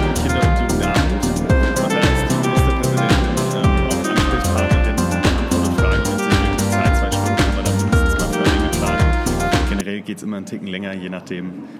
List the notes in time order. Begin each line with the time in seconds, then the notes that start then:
Already playing: D#2 G3 D#4 F4 G4 A#4
0.03 closed hi-hat
0.16 D#1 F3 A#3 D#4 G4, open hi-hat, cabasa
0.29 F4, closed hi-hat, cabasa
0.42 D#2, kick, clap, closed hi-hat, cabasa
0.56 closed hi-hat
0.69 D#1 F3 A#3 D#4 G4, open hi-hat, high conga, cabasa
0.83 F4, closed hi-hat, cabasa
0.96 D#2, kick, snare, clap, closed hi-hat, high conga, cabasa
1.10 closed hi-hat
1.23 D#1 F3 A#3 D#4 G4, open hi-hat, high conga, cabasa
1.36 closed hi-hat, cabasa
1.50 C2 C4 E4 C5, kick, closed hi-hat, cabasa
1.63 snare, closed hi-hat
1.76 C3 E3 G3 C4 G4, open hi-hat, cabasa
1.90 A4, closed hi-hat, cabasa
2.03 C2, kick, snare, clap, closed hi-hat, cabasa
2.17 closed hi-hat
2.30 C3 E3 G3 C4 G4, open hi-hat, cabasa
2.43 G4, closed hi-hat, cabasa
2.57 C2, kick, clap, closed hi-hat, cabasa
2.70 closed hi-hat
2.84 C3 E3 G3 C4 G4, open hi-hat, cabasa
2.97 E3 G3 C4 F4 G4, closed hi-hat, cabasa
3.10 C2, kick, snare, clap, closed hi-hat, cabasa
3.24 closed hi-hat
3.37 C3 E3 G3 C4 G4, open hi-hat, cabasa
3.51 closed hi-hat, cabasa
3.64 F1 G3 F4 G4, kick, closed hi-hat, high conga, cabasa
3.77 closed hi-hat
3.91 F2 G3 C4 F4 C5, open hi-hat, cabasa
4.04 D#4, closed hi-hat, cabasa
4.17 F1, kick, snare, clap, closed hi-hat, cabasa
4.31 closed hi-hat
4.44 F2 G3 C4 F4 C5, open hi-hat, cabasa
4.58 D4, closed hi-hat, cabasa
4.71 F1, kick, clap, closed hi-hat, cabasa
4.84 closed hi-hat
4.98 F2 G3 C4 F4 C5, open hi-hat, high conga, cabasa
5.11 D4, closed hi-hat, cabasa
5.25 F1, kick, snare, clap, closed hi-hat, high conga, cabasa
5.38 closed hi-hat
5.51 F2 G3 C4 F4 C5, open hi-hat, high conga, cabasa
5.65 closed hi-hat, cabasa
5.78 G1 G3 A#3 D4 A#4, kick, closed hi-hat, cabasa
5.92 snare, closed hi-hat
6.05 G2 G3 A#3 D4 A#4, open hi-hat, cabasa
6.18 G4, closed hi-hat, cabasa
6.32 G1, kick, snare, clap, closed hi-hat, cabasa
6.45 closed hi-hat
6.58 G2 G3 A#3 D4 A#4, open hi-hat, cabasa
6.72 F4, closed hi-hat, cabasa
6.85 G1, kick, clap, closed hi-hat, cabasa
6.99 closed hi-hat
7.12 G2 G3 A#3 D4 A#4, open hi-hat, cabasa
7.26 F4, closed hi-hat, cabasa
7.39 G1, kick, snare, clap, closed hi-hat, cabasa
7.52 closed hi-hat
7.66 G2 G3 A#3 D4 A#4, open hi-hat, cabasa
7.79 closed hi-hat, cabasa
7.92 D#2 D#4 F4 A#4, kick, closed hi-hat, high conga, cabasa
8.06 closed hi-hat
8.19 D#1 F3 A#3 D#4 G4, open hi-hat, cabasa
8.33 G4, closed hi-hat, cabasa
8.46 D#2, kick, snare, clap, closed hi-hat, cabasa
8.60 closed hi-hat
8.73 D#1 F3 A#3 D#4 G4, open hi-hat, cabasa
8.86 F4, closed hi-hat, cabasa
9.00 D#2, kick, clap, closed hi-hat, cabasa
9.13 closed hi-hat
9.26 D#1 F3 A#3 D#4 G4, open hi-hat, high conga, cabasa
9.40 F4, closed hi-hat, cabasa
9.53 D#2, kick, snare, clap, closed hi-hat, high conga, cabasa
9.67 closed hi-hat